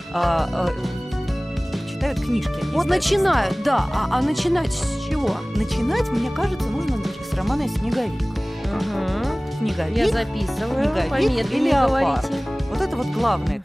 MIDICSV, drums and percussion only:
0, 0, Header, 1, 2, 480
1, 0, Start_track
1, 0, Key_signature, 3, "major"
1, 0, Tempo, 441176
1, 1397, Time_signature, 4, 2, 24, 8
1, 14727, End_track
2, 0, Start_track
2, 0, Title_t, "Drums"
2, 248, Note_on_c, 9, 54, 64
2, 253, Note_on_c, 9, 42, 80
2, 254, Note_on_c, 9, 36, 92
2, 357, Note_off_c, 9, 54, 0
2, 362, Note_off_c, 9, 36, 0
2, 362, Note_off_c, 9, 42, 0
2, 421, Note_on_c, 9, 36, 100
2, 423, Note_on_c, 9, 54, 114
2, 427, Note_on_c, 9, 42, 80
2, 530, Note_off_c, 9, 36, 0
2, 532, Note_off_c, 9, 54, 0
2, 536, Note_off_c, 9, 42, 0
2, 726, Note_on_c, 9, 42, 69
2, 728, Note_on_c, 9, 54, 49
2, 733, Note_on_c, 9, 36, 84
2, 834, Note_on_c, 9, 38, 38
2, 835, Note_off_c, 9, 42, 0
2, 837, Note_off_c, 9, 54, 0
2, 842, Note_off_c, 9, 36, 0
2, 907, Note_on_c, 9, 54, 101
2, 912, Note_on_c, 9, 42, 87
2, 917, Note_off_c, 9, 38, 0
2, 917, Note_on_c, 9, 38, 127
2, 1016, Note_off_c, 9, 54, 0
2, 1021, Note_off_c, 9, 42, 0
2, 1025, Note_off_c, 9, 38, 0
2, 1212, Note_on_c, 9, 42, 76
2, 1215, Note_on_c, 9, 36, 84
2, 1220, Note_on_c, 9, 54, 58
2, 1321, Note_off_c, 9, 42, 0
2, 1324, Note_off_c, 9, 36, 0
2, 1329, Note_off_c, 9, 54, 0
2, 1393, Note_on_c, 9, 42, 73
2, 1394, Note_on_c, 9, 36, 108
2, 1394, Note_on_c, 9, 54, 106
2, 1502, Note_off_c, 9, 42, 0
2, 1503, Note_off_c, 9, 36, 0
2, 1503, Note_off_c, 9, 54, 0
2, 1703, Note_on_c, 9, 42, 74
2, 1706, Note_on_c, 9, 36, 108
2, 1711, Note_on_c, 9, 54, 60
2, 1793, Note_off_c, 9, 42, 0
2, 1793, Note_on_c, 9, 42, 56
2, 1815, Note_off_c, 9, 36, 0
2, 1820, Note_off_c, 9, 54, 0
2, 1876, Note_off_c, 9, 42, 0
2, 1876, Note_on_c, 9, 42, 108
2, 1882, Note_on_c, 9, 54, 88
2, 1886, Note_on_c, 9, 38, 127
2, 1985, Note_off_c, 9, 42, 0
2, 1990, Note_off_c, 9, 54, 0
2, 1995, Note_off_c, 9, 38, 0
2, 2185, Note_on_c, 9, 42, 82
2, 2186, Note_on_c, 9, 36, 97
2, 2188, Note_on_c, 9, 54, 65
2, 2282, Note_off_c, 9, 42, 0
2, 2282, Note_on_c, 9, 42, 54
2, 2295, Note_off_c, 9, 36, 0
2, 2297, Note_off_c, 9, 54, 0
2, 2355, Note_on_c, 9, 36, 103
2, 2361, Note_on_c, 9, 54, 109
2, 2363, Note_off_c, 9, 42, 0
2, 2363, Note_on_c, 9, 42, 84
2, 2464, Note_off_c, 9, 36, 0
2, 2470, Note_off_c, 9, 54, 0
2, 2472, Note_off_c, 9, 42, 0
2, 2660, Note_on_c, 9, 42, 75
2, 2666, Note_on_c, 9, 36, 99
2, 2668, Note_on_c, 9, 54, 46
2, 2762, Note_on_c, 9, 38, 33
2, 2768, Note_off_c, 9, 42, 0
2, 2775, Note_off_c, 9, 36, 0
2, 2777, Note_off_c, 9, 54, 0
2, 2840, Note_on_c, 9, 54, 93
2, 2842, Note_on_c, 9, 42, 84
2, 2847, Note_off_c, 9, 38, 0
2, 2847, Note_on_c, 9, 38, 117
2, 2949, Note_off_c, 9, 54, 0
2, 2951, Note_off_c, 9, 42, 0
2, 2955, Note_off_c, 9, 38, 0
2, 3144, Note_on_c, 9, 42, 80
2, 3146, Note_on_c, 9, 36, 88
2, 3154, Note_on_c, 9, 54, 58
2, 3253, Note_off_c, 9, 42, 0
2, 3255, Note_off_c, 9, 36, 0
2, 3263, Note_off_c, 9, 54, 0
2, 3321, Note_on_c, 9, 42, 78
2, 3324, Note_on_c, 9, 36, 114
2, 3327, Note_on_c, 9, 54, 102
2, 3430, Note_off_c, 9, 42, 0
2, 3432, Note_off_c, 9, 36, 0
2, 3436, Note_off_c, 9, 54, 0
2, 3628, Note_on_c, 9, 42, 82
2, 3631, Note_on_c, 9, 38, 39
2, 3635, Note_on_c, 9, 36, 105
2, 3638, Note_on_c, 9, 54, 59
2, 3721, Note_off_c, 9, 42, 0
2, 3721, Note_on_c, 9, 42, 57
2, 3739, Note_off_c, 9, 38, 0
2, 3744, Note_off_c, 9, 36, 0
2, 3747, Note_off_c, 9, 54, 0
2, 3807, Note_off_c, 9, 42, 0
2, 3807, Note_on_c, 9, 42, 101
2, 3810, Note_on_c, 9, 54, 92
2, 3817, Note_on_c, 9, 38, 126
2, 3916, Note_off_c, 9, 42, 0
2, 3919, Note_off_c, 9, 54, 0
2, 3926, Note_off_c, 9, 38, 0
2, 4114, Note_on_c, 9, 42, 83
2, 4115, Note_on_c, 9, 36, 98
2, 4115, Note_on_c, 9, 54, 62
2, 4223, Note_off_c, 9, 42, 0
2, 4224, Note_off_c, 9, 36, 0
2, 4224, Note_off_c, 9, 54, 0
2, 4283, Note_on_c, 9, 36, 107
2, 4289, Note_on_c, 9, 54, 118
2, 4292, Note_on_c, 9, 42, 81
2, 4392, Note_off_c, 9, 36, 0
2, 4398, Note_off_c, 9, 54, 0
2, 4401, Note_off_c, 9, 42, 0
2, 4584, Note_on_c, 9, 42, 74
2, 4590, Note_on_c, 9, 54, 51
2, 4693, Note_off_c, 9, 42, 0
2, 4699, Note_off_c, 9, 54, 0
2, 4767, Note_on_c, 9, 54, 98
2, 4769, Note_on_c, 9, 42, 86
2, 4773, Note_on_c, 9, 38, 115
2, 4876, Note_off_c, 9, 54, 0
2, 4878, Note_off_c, 9, 42, 0
2, 4882, Note_off_c, 9, 38, 0
2, 5073, Note_on_c, 9, 46, 55
2, 5074, Note_on_c, 9, 36, 90
2, 5081, Note_on_c, 9, 54, 61
2, 5182, Note_off_c, 9, 46, 0
2, 5183, Note_off_c, 9, 36, 0
2, 5190, Note_off_c, 9, 54, 0
2, 5250, Note_on_c, 9, 54, 102
2, 5253, Note_on_c, 9, 36, 122
2, 5253, Note_on_c, 9, 42, 77
2, 5358, Note_off_c, 9, 54, 0
2, 5361, Note_off_c, 9, 36, 0
2, 5362, Note_off_c, 9, 42, 0
2, 5559, Note_on_c, 9, 42, 81
2, 5563, Note_on_c, 9, 54, 57
2, 5564, Note_on_c, 9, 36, 108
2, 5653, Note_off_c, 9, 42, 0
2, 5653, Note_on_c, 9, 42, 54
2, 5672, Note_off_c, 9, 54, 0
2, 5673, Note_off_c, 9, 36, 0
2, 5735, Note_on_c, 9, 54, 89
2, 5736, Note_off_c, 9, 42, 0
2, 5736, Note_on_c, 9, 42, 110
2, 5746, Note_on_c, 9, 38, 127
2, 5844, Note_off_c, 9, 54, 0
2, 5845, Note_off_c, 9, 42, 0
2, 5855, Note_off_c, 9, 38, 0
2, 6041, Note_on_c, 9, 54, 63
2, 6042, Note_on_c, 9, 42, 75
2, 6043, Note_on_c, 9, 36, 88
2, 6135, Note_off_c, 9, 42, 0
2, 6135, Note_on_c, 9, 42, 53
2, 6150, Note_off_c, 9, 54, 0
2, 6152, Note_off_c, 9, 36, 0
2, 6209, Note_on_c, 9, 54, 114
2, 6210, Note_on_c, 9, 36, 105
2, 6217, Note_off_c, 9, 42, 0
2, 6217, Note_on_c, 9, 42, 83
2, 6318, Note_off_c, 9, 54, 0
2, 6319, Note_off_c, 9, 36, 0
2, 6326, Note_off_c, 9, 42, 0
2, 6515, Note_on_c, 9, 42, 77
2, 6518, Note_on_c, 9, 54, 55
2, 6521, Note_on_c, 9, 36, 93
2, 6623, Note_off_c, 9, 42, 0
2, 6627, Note_off_c, 9, 54, 0
2, 6630, Note_off_c, 9, 36, 0
2, 6689, Note_on_c, 9, 54, 99
2, 6700, Note_on_c, 9, 42, 95
2, 6704, Note_on_c, 9, 38, 114
2, 6798, Note_off_c, 9, 54, 0
2, 6809, Note_off_c, 9, 42, 0
2, 6813, Note_off_c, 9, 38, 0
2, 7001, Note_on_c, 9, 36, 92
2, 7004, Note_on_c, 9, 42, 77
2, 7006, Note_on_c, 9, 54, 57
2, 7110, Note_off_c, 9, 36, 0
2, 7113, Note_off_c, 9, 42, 0
2, 7115, Note_off_c, 9, 54, 0
2, 7177, Note_on_c, 9, 54, 106
2, 7178, Note_on_c, 9, 36, 118
2, 7180, Note_on_c, 9, 42, 73
2, 7285, Note_off_c, 9, 54, 0
2, 7287, Note_off_c, 9, 36, 0
2, 7289, Note_off_c, 9, 42, 0
2, 7479, Note_on_c, 9, 54, 63
2, 7487, Note_on_c, 9, 42, 83
2, 7489, Note_on_c, 9, 36, 101
2, 7588, Note_off_c, 9, 54, 0
2, 7596, Note_off_c, 9, 42, 0
2, 7598, Note_off_c, 9, 36, 0
2, 7652, Note_on_c, 9, 54, 93
2, 7660, Note_on_c, 9, 42, 107
2, 7670, Note_on_c, 9, 38, 125
2, 7761, Note_off_c, 9, 54, 0
2, 7769, Note_off_c, 9, 42, 0
2, 7779, Note_off_c, 9, 38, 0
2, 7955, Note_on_c, 9, 54, 70
2, 7963, Note_on_c, 9, 42, 82
2, 7964, Note_on_c, 9, 36, 100
2, 8056, Note_off_c, 9, 42, 0
2, 8056, Note_on_c, 9, 42, 54
2, 8064, Note_off_c, 9, 54, 0
2, 8073, Note_off_c, 9, 36, 0
2, 8130, Note_on_c, 9, 36, 106
2, 8130, Note_on_c, 9, 54, 108
2, 8140, Note_off_c, 9, 42, 0
2, 8140, Note_on_c, 9, 42, 76
2, 8238, Note_off_c, 9, 36, 0
2, 8239, Note_off_c, 9, 54, 0
2, 8248, Note_off_c, 9, 42, 0
2, 8431, Note_on_c, 9, 42, 74
2, 8439, Note_on_c, 9, 36, 103
2, 8440, Note_on_c, 9, 54, 54
2, 8540, Note_off_c, 9, 42, 0
2, 8548, Note_off_c, 9, 36, 0
2, 8549, Note_off_c, 9, 54, 0
2, 8612, Note_on_c, 9, 54, 94
2, 8618, Note_on_c, 9, 42, 98
2, 8622, Note_on_c, 9, 38, 127
2, 8721, Note_off_c, 9, 54, 0
2, 8727, Note_off_c, 9, 42, 0
2, 8731, Note_off_c, 9, 38, 0
2, 8917, Note_on_c, 9, 42, 80
2, 8918, Note_on_c, 9, 36, 97
2, 8921, Note_on_c, 9, 54, 54
2, 9026, Note_off_c, 9, 42, 0
2, 9027, Note_off_c, 9, 36, 0
2, 9030, Note_off_c, 9, 54, 0
2, 9088, Note_on_c, 9, 54, 100
2, 9095, Note_on_c, 9, 36, 124
2, 9095, Note_on_c, 9, 49, 92
2, 9196, Note_off_c, 9, 54, 0
2, 9204, Note_off_c, 9, 36, 0
2, 9204, Note_off_c, 9, 49, 0
2, 9400, Note_on_c, 9, 54, 57
2, 9401, Note_on_c, 9, 42, 73
2, 9403, Note_on_c, 9, 38, 38
2, 9405, Note_on_c, 9, 36, 102
2, 9509, Note_off_c, 9, 42, 0
2, 9509, Note_off_c, 9, 54, 0
2, 9512, Note_off_c, 9, 38, 0
2, 9514, Note_off_c, 9, 36, 0
2, 9571, Note_on_c, 9, 54, 89
2, 9573, Note_on_c, 9, 42, 105
2, 9583, Note_on_c, 9, 38, 123
2, 9680, Note_off_c, 9, 54, 0
2, 9682, Note_off_c, 9, 42, 0
2, 9692, Note_off_c, 9, 38, 0
2, 9877, Note_on_c, 9, 54, 63
2, 9880, Note_on_c, 9, 36, 86
2, 9880, Note_on_c, 9, 42, 75
2, 9986, Note_off_c, 9, 54, 0
2, 9989, Note_off_c, 9, 36, 0
2, 9989, Note_off_c, 9, 42, 0
2, 10048, Note_on_c, 9, 36, 101
2, 10056, Note_on_c, 9, 54, 104
2, 10057, Note_on_c, 9, 42, 79
2, 10156, Note_off_c, 9, 36, 0
2, 10165, Note_off_c, 9, 42, 0
2, 10165, Note_off_c, 9, 54, 0
2, 10348, Note_on_c, 9, 42, 69
2, 10361, Note_on_c, 9, 54, 52
2, 10457, Note_off_c, 9, 42, 0
2, 10470, Note_off_c, 9, 54, 0
2, 10536, Note_on_c, 9, 54, 94
2, 10537, Note_on_c, 9, 42, 80
2, 10542, Note_on_c, 9, 38, 114
2, 10645, Note_off_c, 9, 54, 0
2, 10646, Note_off_c, 9, 42, 0
2, 10651, Note_off_c, 9, 38, 0
2, 10836, Note_on_c, 9, 36, 85
2, 10837, Note_on_c, 9, 42, 75
2, 10841, Note_on_c, 9, 54, 60
2, 10944, Note_off_c, 9, 36, 0
2, 10945, Note_off_c, 9, 42, 0
2, 10950, Note_off_c, 9, 54, 0
2, 11011, Note_on_c, 9, 54, 103
2, 11014, Note_on_c, 9, 36, 113
2, 11014, Note_on_c, 9, 42, 74
2, 11119, Note_off_c, 9, 54, 0
2, 11122, Note_off_c, 9, 36, 0
2, 11123, Note_off_c, 9, 42, 0
2, 11316, Note_on_c, 9, 54, 62
2, 11322, Note_on_c, 9, 42, 82
2, 11324, Note_on_c, 9, 36, 102
2, 11324, Note_on_c, 9, 38, 39
2, 11425, Note_off_c, 9, 54, 0
2, 11431, Note_off_c, 9, 42, 0
2, 11432, Note_off_c, 9, 36, 0
2, 11433, Note_off_c, 9, 38, 0
2, 11486, Note_on_c, 9, 54, 91
2, 11495, Note_on_c, 9, 42, 102
2, 11505, Note_on_c, 9, 38, 127
2, 11595, Note_off_c, 9, 54, 0
2, 11604, Note_off_c, 9, 42, 0
2, 11614, Note_off_c, 9, 38, 0
2, 11791, Note_on_c, 9, 54, 64
2, 11798, Note_on_c, 9, 36, 92
2, 11801, Note_on_c, 9, 42, 73
2, 11900, Note_off_c, 9, 54, 0
2, 11907, Note_off_c, 9, 36, 0
2, 11910, Note_off_c, 9, 42, 0
2, 11964, Note_on_c, 9, 36, 89
2, 11966, Note_on_c, 9, 54, 97
2, 11976, Note_on_c, 9, 42, 83
2, 12073, Note_off_c, 9, 36, 0
2, 12075, Note_off_c, 9, 54, 0
2, 12085, Note_off_c, 9, 42, 0
2, 12264, Note_on_c, 9, 42, 71
2, 12271, Note_on_c, 9, 36, 87
2, 12271, Note_on_c, 9, 54, 50
2, 12372, Note_off_c, 9, 42, 0
2, 12380, Note_off_c, 9, 36, 0
2, 12380, Note_off_c, 9, 54, 0
2, 12439, Note_on_c, 9, 54, 105
2, 12446, Note_on_c, 9, 42, 78
2, 12450, Note_on_c, 9, 38, 107
2, 12548, Note_off_c, 9, 54, 0
2, 12554, Note_off_c, 9, 42, 0
2, 12559, Note_off_c, 9, 38, 0
2, 12745, Note_on_c, 9, 42, 65
2, 12747, Note_on_c, 9, 36, 90
2, 12752, Note_on_c, 9, 54, 63
2, 12854, Note_off_c, 9, 42, 0
2, 12855, Note_off_c, 9, 36, 0
2, 12861, Note_off_c, 9, 54, 0
2, 12923, Note_on_c, 9, 36, 112
2, 12923, Note_on_c, 9, 42, 73
2, 12926, Note_on_c, 9, 54, 102
2, 13032, Note_off_c, 9, 36, 0
2, 13032, Note_off_c, 9, 42, 0
2, 13035, Note_off_c, 9, 54, 0
2, 13227, Note_on_c, 9, 42, 81
2, 13229, Note_on_c, 9, 38, 43
2, 13231, Note_on_c, 9, 36, 107
2, 13235, Note_on_c, 9, 54, 56
2, 13336, Note_off_c, 9, 42, 0
2, 13338, Note_off_c, 9, 38, 0
2, 13340, Note_off_c, 9, 36, 0
2, 13343, Note_off_c, 9, 54, 0
2, 13400, Note_on_c, 9, 42, 99
2, 13403, Note_on_c, 9, 54, 87
2, 13410, Note_on_c, 9, 38, 127
2, 13509, Note_off_c, 9, 42, 0
2, 13512, Note_off_c, 9, 54, 0
2, 13519, Note_off_c, 9, 38, 0
2, 13700, Note_on_c, 9, 42, 76
2, 13704, Note_on_c, 9, 36, 93
2, 13709, Note_on_c, 9, 54, 61
2, 13809, Note_off_c, 9, 42, 0
2, 13813, Note_off_c, 9, 36, 0
2, 13818, Note_off_c, 9, 54, 0
2, 13869, Note_on_c, 9, 36, 94
2, 13877, Note_on_c, 9, 42, 75
2, 13879, Note_on_c, 9, 54, 116
2, 13978, Note_off_c, 9, 36, 0
2, 13985, Note_off_c, 9, 42, 0
2, 13988, Note_off_c, 9, 54, 0
2, 14167, Note_on_c, 9, 42, 69
2, 14184, Note_on_c, 9, 54, 56
2, 14267, Note_on_c, 9, 38, 35
2, 14275, Note_off_c, 9, 42, 0
2, 14292, Note_off_c, 9, 54, 0
2, 14349, Note_on_c, 9, 42, 83
2, 14353, Note_off_c, 9, 38, 0
2, 14353, Note_on_c, 9, 38, 118
2, 14356, Note_on_c, 9, 54, 87
2, 14457, Note_off_c, 9, 42, 0
2, 14462, Note_off_c, 9, 38, 0
2, 14465, Note_off_c, 9, 54, 0
2, 14651, Note_on_c, 9, 42, 76
2, 14652, Note_on_c, 9, 36, 99
2, 14664, Note_on_c, 9, 54, 51
2, 14727, Note_off_c, 9, 36, 0
2, 14727, Note_off_c, 9, 42, 0
2, 14727, Note_off_c, 9, 54, 0
2, 14727, End_track
0, 0, End_of_file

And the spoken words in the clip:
А, а, читают книжки, они Вот начинают, да. А, а начинать с чего? Начинать, мне кажется, нужно с романа «Снеговик». Мгм. «Снеговик». Я записываю. Снеговик Помедленнее леопард. говорите. Вот это вот главные Мгм.